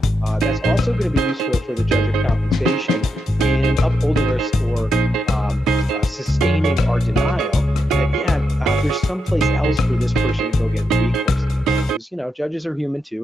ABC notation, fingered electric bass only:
X:1
M:4/4
L:1/16
Q:"Swing 16ths" 1/4=80
K:Ab
V:1 name="Fingered electric bass" clef=bass
A,,,3 B,,,3 z3 A,,, G,,,2 A,,,2 z2 | z A,,, C,,2 B,,,2 A,,, z A,,,2 B,,, z C,,2 C,, z | z D,, F,,2 B,,,2 C,, z D,,2 D,, z D,,2 G,,, z | z A,,, C,,2 B,,,2 A,,, z A,,,2 B,,, z C,,2 C,, z |]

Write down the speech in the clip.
Uh, that's also going to be useful for the judge of compensation in upholding or, or um, uh, sustaining our denial that yeah uh, there's someplace else for this person to go get recourse against because you know judges are human too